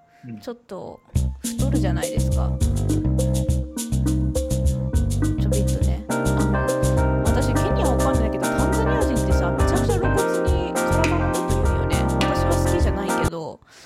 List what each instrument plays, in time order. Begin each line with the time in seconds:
1.15 fretless electric bass C2, kick, shaker
1.44 kalimba A#3, shaker
1.59 fretless electric bass C2, shaker
1.73 kalimba D#4, shaker
2.03 kalimba C5, shaker
2.17 fretless electric bass C2, shaker
2.32 kick, shaker
2.61 fretless electric bass G1, kalimba A#3, kick, shaker
2.76 shaker
2.89 kalimba D#4, shaker
3.04 fretless electric bass C2
3.19 kalimba C5, shaker
3.35 shaker
3.48 fretless electric bass C2, kick, shaker
3.76 kalimba A#3, shaker
3.92 fretless electric bass C2, shaker
4.06 kalimba D#4, shaker
4.35 kalimba C5, kick, shaker
4.51 fretless electric bass C2, shaker
4.65 kick, shaker
4.93 fretless electric bass G1, kalimba A#3, kick, shaker
5.11 shaker
5.22 kalimba D#4, shaker
5.38 fretless electric bass C2
5.52 kalimba C5, shaker
5.68 shaker
5.81 fretless electric bass C2, kick, shaker
6.09 tine electric piano C3 C4 D4 D#4 A#4, kalimba A#3, shaker
6.26 fretless electric bass C2, shaker
6.39 kalimba D#4, shaker
6.53 tine electric piano C3 C4 D#4 C5 D5
6.68 kalimba C5, shaker
6.83 fretless electric bass C2, shaker
6.96 tine electric piano C3 C4 D4 D#4 A#4, kick, shaker
7.25 fretless electric bass G1, tine electric piano C3 C4 D4 D#4 A#4, kalimba A#3, kick, shaker
7.42 shaker
7.54 tine electric piano C3 C4 D#4 D5, kalimba D#4, shaker
7.70 fretless electric bass C2
7.85 kalimba C5, shaker
7.98 tine electric piano C3 C4 D#4 D5, shaker
8.14 fretless electric bass C2, kick, shaker
8.42 tine electric piano C3 C4 D4 D#4 A#4, kalimba A#3, shaker
8.58 fretless electric bass C2, shaker
8.72 kalimba D#4, shaker
8.85 tine electric piano C3 C4 D#4 C5 D5
9.01 kalimba C5, kick, shaker
9.16 fretless electric bass C2, shaker
9.29 tine electric piano C3 C4 D4 D#4 A#4, kick, shaker
9.58 fretless electric bass G1, tine electric piano C3 C4 D4 D#4 D5, kalimba G4, kick, shaker
9.74 kalimba A#3, shaker
9.89 kalimba A#4, shaker
10.02 fretless electric bass G1, tine electric piano C3 C4 D4 D#4 C5, kalimba G4
10.17 tine electric piano F3 C4 D#4 G4 A#4, kalimba A#4, shaker
10.34 shaker
10.47 fretless electric bass F1, kick, shaker
10.75 tine electric piano F3 C4 D#4 G4 A#4, kalimba A#3, shaker
10.91 fretless electric bass F1, shaker
11.04 kalimba D#4, finger snap, shaker
11.19 tine electric piano F3 C4 D#4 G4 C5
11.35 kalimba C5, shaker
11.49 fretless electric bass F1, shaker
11.63 tine electric piano F3 C4 D#4 G4 A#4, kick, shaker
11.91 fretless electric bass C2, tine electric piano F3 C4 D#4 G4 A#4, kalimba A#3, kick, shaker
12.09 shaker
12.20 tine electric piano F3 C4 D#4 G4 D5, kalimba D#4, finger snap, shaker
12.37 fretless electric bass F1
12.51 kalimba C5, shaker
12.64 tine electric piano F3 C4 D#4 G4 D5, shaker
12.80 fretless electric bass F1, kick, shaker
13.08 tine electric piano F3 C4 D#4 G4 A#4, kalimba A#3, shaker
13.24 fretless electric bass F1, shaker